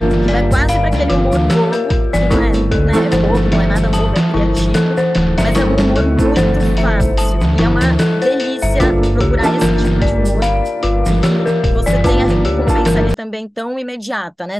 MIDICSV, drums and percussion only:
0, 0, Header, 1, 2, 480
1, 0, Start_track
1, 0, Tempo, 810811
1, 1372, Time_signature, 4, 2, 24, 8
1, 7779, End_track
2, 0, Start_track
2, 0, Title_t, "Drums"
2, 62, Note_on_c, 9, 82, 32
2, 67, Note_on_c, 9, 38, 37
2, 121, Note_off_c, 9, 82, 0
2, 127, Note_off_c, 9, 38, 0
2, 166, Note_on_c, 9, 42, 58
2, 170, Note_on_c, 9, 38, 36
2, 225, Note_off_c, 9, 42, 0
2, 229, Note_off_c, 9, 38, 0
2, 301, Note_on_c, 9, 36, 86
2, 307, Note_on_c, 9, 82, 73
2, 360, Note_off_c, 9, 36, 0
2, 366, Note_off_c, 9, 82, 0
2, 406, Note_on_c, 9, 42, 79
2, 407, Note_on_c, 9, 82, 56
2, 465, Note_off_c, 9, 42, 0
2, 466, Note_off_c, 9, 82, 0
2, 545, Note_on_c, 9, 82, 37
2, 548, Note_on_c, 9, 38, 46
2, 604, Note_off_c, 9, 82, 0
2, 607, Note_off_c, 9, 38, 0
2, 649, Note_on_c, 9, 42, 56
2, 653, Note_on_c, 9, 38, 34
2, 709, Note_off_c, 9, 42, 0
2, 713, Note_off_c, 9, 38, 0
2, 783, Note_on_c, 9, 82, 62
2, 786, Note_on_c, 9, 38, 37
2, 842, Note_off_c, 9, 82, 0
2, 846, Note_off_c, 9, 38, 0
2, 887, Note_on_c, 9, 42, 78
2, 889, Note_on_c, 9, 82, 52
2, 891, Note_on_c, 9, 38, 102
2, 946, Note_off_c, 9, 42, 0
2, 948, Note_off_c, 9, 82, 0
2, 950, Note_off_c, 9, 38, 0
2, 1023, Note_on_c, 9, 42, 39
2, 1025, Note_on_c, 9, 82, 32
2, 1082, Note_off_c, 9, 42, 0
2, 1084, Note_off_c, 9, 82, 0
2, 1126, Note_on_c, 9, 42, 58
2, 1127, Note_on_c, 9, 36, 91
2, 1185, Note_off_c, 9, 42, 0
2, 1186, Note_off_c, 9, 36, 0
2, 1266, Note_on_c, 9, 38, 45
2, 1267, Note_on_c, 9, 82, 67
2, 1325, Note_off_c, 9, 38, 0
2, 1326, Note_off_c, 9, 82, 0
2, 1368, Note_on_c, 9, 36, 106
2, 1368, Note_on_c, 9, 82, 56
2, 1371, Note_on_c, 9, 42, 79
2, 1427, Note_off_c, 9, 36, 0
2, 1427, Note_off_c, 9, 82, 0
2, 1430, Note_off_c, 9, 42, 0
2, 1498, Note_on_c, 9, 82, 33
2, 1505, Note_on_c, 9, 42, 38
2, 1557, Note_off_c, 9, 82, 0
2, 1564, Note_off_c, 9, 42, 0
2, 1607, Note_on_c, 9, 36, 80
2, 1608, Note_on_c, 9, 42, 65
2, 1666, Note_off_c, 9, 36, 0
2, 1667, Note_off_c, 9, 42, 0
2, 1738, Note_on_c, 9, 82, 60
2, 1747, Note_on_c, 9, 38, 39
2, 1797, Note_off_c, 9, 82, 0
2, 1806, Note_off_c, 9, 38, 0
2, 1846, Note_on_c, 9, 42, 76
2, 1846, Note_on_c, 9, 82, 59
2, 1850, Note_on_c, 9, 38, 109
2, 1905, Note_off_c, 9, 42, 0
2, 1905, Note_off_c, 9, 82, 0
2, 1909, Note_off_c, 9, 38, 0
2, 1982, Note_on_c, 9, 82, 33
2, 1984, Note_on_c, 9, 38, 40
2, 2041, Note_off_c, 9, 82, 0
2, 2043, Note_off_c, 9, 38, 0
2, 2082, Note_on_c, 9, 42, 68
2, 2087, Note_on_c, 9, 38, 89
2, 2142, Note_off_c, 9, 42, 0
2, 2146, Note_off_c, 9, 38, 0
2, 2223, Note_on_c, 9, 38, 34
2, 2224, Note_on_c, 9, 82, 66
2, 2283, Note_off_c, 9, 38, 0
2, 2284, Note_off_c, 9, 82, 0
2, 2325, Note_on_c, 9, 42, 56
2, 2330, Note_on_c, 9, 38, 31
2, 2330, Note_on_c, 9, 82, 64
2, 2385, Note_off_c, 9, 42, 0
2, 2389, Note_off_c, 9, 38, 0
2, 2389, Note_off_c, 9, 82, 0
2, 2460, Note_on_c, 9, 42, 71
2, 2465, Note_on_c, 9, 38, 89
2, 2467, Note_on_c, 9, 82, 31
2, 2520, Note_off_c, 9, 42, 0
2, 2524, Note_off_c, 9, 38, 0
2, 2526, Note_off_c, 9, 82, 0
2, 2571, Note_on_c, 9, 38, 34
2, 2631, Note_off_c, 9, 38, 0
2, 2703, Note_on_c, 9, 42, 52
2, 2704, Note_on_c, 9, 82, 69
2, 2707, Note_on_c, 9, 38, 30
2, 2762, Note_off_c, 9, 42, 0
2, 2763, Note_off_c, 9, 82, 0
2, 2766, Note_off_c, 9, 38, 0
2, 2807, Note_on_c, 9, 42, 80
2, 2809, Note_on_c, 9, 82, 57
2, 2811, Note_on_c, 9, 38, 101
2, 2867, Note_off_c, 9, 42, 0
2, 2869, Note_off_c, 9, 82, 0
2, 2871, Note_off_c, 9, 38, 0
2, 2943, Note_on_c, 9, 82, 33
2, 2945, Note_on_c, 9, 38, 44
2, 3002, Note_off_c, 9, 82, 0
2, 3005, Note_off_c, 9, 38, 0
2, 3047, Note_on_c, 9, 42, 74
2, 3051, Note_on_c, 9, 38, 90
2, 3106, Note_off_c, 9, 42, 0
2, 3110, Note_off_c, 9, 38, 0
2, 3182, Note_on_c, 9, 42, 65
2, 3186, Note_on_c, 9, 38, 89
2, 3189, Note_on_c, 9, 82, 64
2, 3242, Note_off_c, 9, 42, 0
2, 3246, Note_off_c, 9, 38, 0
2, 3249, Note_off_c, 9, 82, 0
2, 3284, Note_on_c, 9, 42, 76
2, 3287, Note_on_c, 9, 82, 58
2, 3288, Note_on_c, 9, 38, 95
2, 3343, Note_off_c, 9, 42, 0
2, 3347, Note_off_c, 9, 38, 0
2, 3347, Note_off_c, 9, 82, 0
2, 3420, Note_on_c, 9, 42, 66
2, 3424, Note_on_c, 9, 38, 96
2, 3429, Note_on_c, 9, 82, 34
2, 3479, Note_off_c, 9, 42, 0
2, 3484, Note_off_c, 9, 38, 0
2, 3488, Note_off_c, 9, 82, 0
2, 3526, Note_on_c, 9, 42, 63
2, 3585, Note_off_c, 9, 42, 0
2, 3662, Note_on_c, 9, 36, 88
2, 3666, Note_on_c, 9, 82, 70
2, 3721, Note_off_c, 9, 36, 0
2, 3725, Note_off_c, 9, 82, 0
2, 3764, Note_on_c, 9, 42, 82
2, 3768, Note_on_c, 9, 38, 95
2, 3774, Note_on_c, 9, 82, 50
2, 3823, Note_off_c, 9, 42, 0
2, 3828, Note_off_c, 9, 38, 0
2, 3833, Note_off_c, 9, 82, 0
2, 3908, Note_on_c, 9, 38, 36
2, 3908, Note_on_c, 9, 82, 31
2, 3967, Note_off_c, 9, 38, 0
2, 3967, Note_off_c, 9, 82, 0
2, 4006, Note_on_c, 9, 42, 61
2, 4010, Note_on_c, 9, 38, 33
2, 4065, Note_off_c, 9, 42, 0
2, 4070, Note_off_c, 9, 38, 0
2, 4143, Note_on_c, 9, 36, 87
2, 4149, Note_on_c, 9, 82, 67
2, 4202, Note_off_c, 9, 36, 0
2, 4208, Note_off_c, 9, 82, 0
2, 4247, Note_on_c, 9, 42, 79
2, 4252, Note_on_c, 9, 82, 59
2, 4306, Note_off_c, 9, 42, 0
2, 4311, Note_off_c, 9, 82, 0
2, 4386, Note_on_c, 9, 82, 31
2, 4389, Note_on_c, 9, 38, 45
2, 4446, Note_off_c, 9, 82, 0
2, 4448, Note_off_c, 9, 38, 0
2, 4487, Note_on_c, 9, 42, 68
2, 4492, Note_on_c, 9, 38, 92
2, 4547, Note_off_c, 9, 42, 0
2, 4551, Note_off_c, 9, 38, 0
2, 4623, Note_on_c, 9, 42, 70
2, 4625, Note_on_c, 9, 82, 75
2, 4627, Note_on_c, 9, 38, 86
2, 4682, Note_off_c, 9, 42, 0
2, 4684, Note_off_c, 9, 82, 0
2, 4687, Note_off_c, 9, 38, 0
2, 4729, Note_on_c, 9, 42, 80
2, 4732, Note_on_c, 9, 82, 56
2, 4734, Note_on_c, 9, 38, 102
2, 4789, Note_off_c, 9, 42, 0
2, 4791, Note_off_c, 9, 82, 0
2, 4793, Note_off_c, 9, 38, 0
2, 4864, Note_on_c, 9, 42, 41
2, 4865, Note_on_c, 9, 82, 30
2, 4924, Note_off_c, 9, 42, 0
2, 4924, Note_off_c, 9, 82, 0
2, 4971, Note_on_c, 9, 42, 74
2, 5031, Note_off_c, 9, 42, 0
2, 5103, Note_on_c, 9, 82, 63
2, 5162, Note_off_c, 9, 82, 0
2, 5209, Note_on_c, 9, 42, 83
2, 5210, Note_on_c, 9, 36, 104
2, 5213, Note_on_c, 9, 82, 53
2, 5269, Note_off_c, 9, 36, 0
2, 5269, Note_off_c, 9, 42, 0
2, 5272, Note_off_c, 9, 82, 0
2, 5347, Note_on_c, 9, 42, 41
2, 5352, Note_on_c, 9, 82, 37
2, 5406, Note_off_c, 9, 42, 0
2, 5411, Note_off_c, 9, 82, 0
2, 5449, Note_on_c, 9, 36, 87
2, 5449, Note_on_c, 9, 42, 64
2, 5508, Note_off_c, 9, 42, 0
2, 5509, Note_off_c, 9, 36, 0
2, 5586, Note_on_c, 9, 82, 66
2, 5588, Note_on_c, 9, 38, 36
2, 5645, Note_off_c, 9, 82, 0
2, 5647, Note_off_c, 9, 38, 0
2, 5690, Note_on_c, 9, 42, 80
2, 5691, Note_on_c, 9, 82, 61
2, 5694, Note_on_c, 9, 38, 100
2, 5749, Note_off_c, 9, 42, 0
2, 5750, Note_off_c, 9, 82, 0
2, 5754, Note_off_c, 9, 38, 0
2, 5829, Note_on_c, 9, 38, 41
2, 5829, Note_on_c, 9, 82, 38
2, 5889, Note_off_c, 9, 38, 0
2, 5889, Note_off_c, 9, 82, 0
2, 5929, Note_on_c, 9, 36, 83
2, 5930, Note_on_c, 9, 42, 59
2, 5988, Note_off_c, 9, 36, 0
2, 5989, Note_off_c, 9, 42, 0
2, 6072, Note_on_c, 9, 82, 78
2, 6131, Note_off_c, 9, 82, 0
2, 6169, Note_on_c, 9, 42, 76
2, 6175, Note_on_c, 9, 82, 66
2, 6228, Note_off_c, 9, 42, 0
2, 6234, Note_off_c, 9, 82, 0
2, 6307, Note_on_c, 9, 82, 34
2, 6366, Note_off_c, 9, 82, 0
2, 6409, Note_on_c, 9, 42, 58
2, 6469, Note_off_c, 9, 42, 0
2, 6545, Note_on_c, 9, 82, 71
2, 6549, Note_on_c, 9, 38, 52
2, 6605, Note_off_c, 9, 82, 0
2, 6608, Note_off_c, 9, 38, 0
2, 6648, Note_on_c, 9, 42, 78
2, 6652, Note_on_c, 9, 38, 103
2, 6653, Note_on_c, 9, 82, 61
2, 6707, Note_off_c, 9, 42, 0
2, 6711, Note_off_c, 9, 38, 0
2, 6712, Note_off_c, 9, 82, 0
2, 6789, Note_on_c, 9, 82, 32
2, 6790, Note_on_c, 9, 38, 45
2, 6848, Note_off_c, 9, 82, 0
2, 6849, Note_off_c, 9, 38, 0
2, 6889, Note_on_c, 9, 36, 91
2, 6891, Note_on_c, 9, 42, 59
2, 6948, Note_off_c, 9, 36, 0
2, 6950, Note_off_c, 9, 42, 0
2, 7026, Note_on_c, 9, 82, 81
2, 7031, Note_on_c, 9, 38, 50
2, 7085, Note_off_c, 9, 82, 0
2, 7090, Note_off_c, 9, 38, 0
2, 7128, Note_on_c, 9, 42, 85
2, 7129, Note_on_c, 9, 36, 105
2, 7137, Note_on_c, 9, 82, 59
2, 7188, Note_off_c, 9, 36, 0
2, 7188, Note_off_c, 9, 42, 0
2, 7196, Note_off_c, 9, 82, 0
2, 7271, Note_on_c, 9, 38, 40
2, 7271, Note_on_c, 9, 82, 34
2, 7330, Note_off_c, 9, 38, 0
2, 7330, Note_off_c, 9, 82, 0
2, 7369, Note_on_c, 9, 42, 61
2, 7428, Note_off_c, 9, 42, 0
2, 7503, Note_on_c, 9, 36, 83
2, 7510, Note_on_c, 9, 82, 69
2, 7563, Note_off_c, 9, 36, 0
2, 7570, Note_off_c, 9, 82, 0
2, 7608, Note_on_c, 9, 42, 81
2, 7612, Note_on_c, 9, 38, 104
2, 7615, Note_on_c, 9, 82, 57
2, 7667, Note_off_c, 9, 42, 0
2, 7671, Note_off_c, 9, 38, 0
2, 7674, Note_off_c, 9, 82, 0
2, 7748, Note_on_c, 9, 38, 36
2, 7751, Note_on_c, 9, 82, 34
2, 7779, Note_off_c, 9, 38, 0
2, 7779, Note_off_c, 9, 82, 0
2, 7779, End_track
0, 0, End_of_file